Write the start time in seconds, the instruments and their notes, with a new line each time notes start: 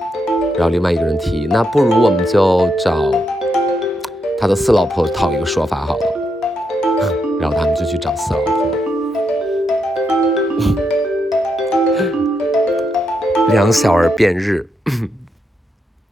0.01 marimba A5
0.14 marimba A4, vibraphone C5
0.27 vibraphone E4, marimba A5
0.41 marimba D5
0.55 marimba A4
0.96 vibraphone A4, marimba E5
1.23 vibraphone F4
1.51 marimba F5
1.64 marimba A5
1.78 marimba A4, vibraphone C5
1.91 vibraphone E4, marimba A5
2.05 marimba D5
2.19 marimba A4
2.59 vibraphone A4, marimba E5
2.86 vibraphone G4
3.13 marimba F5
3.28 marimba G5
3.41 marimba G4, vibraphone C5
3.54 vibraphone F4, marimba G5
3.69 marimba C5
3.82 marimba G4
4.23 vibraphone A#4, marimba D5
4.50 vibraphone G4
4.77 marimba F5
4.90 marimba G5
5.04 marimba G4, vibraphone C5
5.19 vibraphone F4, marimba G5
5.33 marimba C5
5.47 marimba G4
5.87 vibraphone A#4, marimba D5
6.01 marimba E5
6.15 vibraphone F4
6.43 marimba F5
6.56 marimba A5
6.69 marimba A4, vibraphone C5
6.83 vibraphone E4, marimba A5
6.97 marimba D5
7.10 marimba A4
7.24 vibraphone D4
7.51 vibraphone A4, marimba E5
7.64 marimba E5
7.78 vibraphone F4
8.07 marimba F5
8.19 marimba A5
8.33 marimba A4, vibraphone C5
8.46 vibraphone E4, marimba A5
8.60 marimba D5
8.73 marimba A4
8.86 vibraphone D4
9.14 vibraphone A4, marimba E5
9.29 marimba D5
9.41 vibraphone G4
9.69 marimba E5
9.83 marimba G5
9.96 marimba G4, vibraphone C5
10.09 vibraphone E4, marimba G5
10.23 marimba C5
10.37 marimba G4
10.50 vibraphone D4
10.77 vibraphone A4, marimba D5
10.91 marimba D5
11.05 vibraphone G4
11.32 marimba E5
11.45 marimba G5
11.59 marimba G4, vibraphone C5
11.72 vibraphone E4, marimba G5
11.87 marimba C5
11.99 marimba G4
12.14 vibraphone D4
12.40 vibraphone A4, marimba D5
12.54 marimba E5
12.67 vibraphone F4, marimba C5
12.95 marimba F5
13.08 marimba A5
13.22 marimba A4, vibraphone C5
13.35 vibraphone E4, marimba A5
13.50 marimba D5
13.63 marimba A4
13.77 vibraphone D4
14.03 vibraphone A4, marimba E5